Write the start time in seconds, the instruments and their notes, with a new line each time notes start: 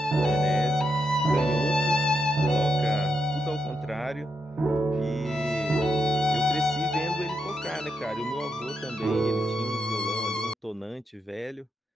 Already playing: grand piano D2 D4 F#4 A4 C#5, violin A5
0.11 grand piano D2 D4
0.17 grand piano F#4 B4
0.22 grand piano C#5, violin F#5
0.80 violin B5
1.25 grand piano D2 D4
1.30 grand piano F#4 B4
1.35 grand piano C#5, violin A5
2.37 grand piano D2 D4
2.42 grand piano F#4 B4
2.47 grand piano C#5, violin F#5
4.58 grand piano D2 E4
4.63 grand piano F#4 A4
4.69 grand piano C#5
5.27 violin E5
5.69 grand piano D2 E4
5.75 grand piano F#4 A4
5.80 grand piano C#5, violin F#5
6.93 violin A5
7.29 violin B5
7.38 violin C#6
7.49 violin D6
7.57 violin E6
7.62 violin F#6
7.69 violin G#6
7.75 violin F#6
7.80 violin E6
7.88 violin D6
7.97 violin C#6
8.04 violin B5
8.40 violin C#6
8.52 violin D6
8.62 violin E6
8.68 violin F#6
8.76 violin G#6
8.82 violin F#6
8.89 violin E6
8.97 violin C#6
9.02 grand piano A2 E4
9.07 grand piano F#4 A4, violin D6
9.13 grand piano B4, violin C#6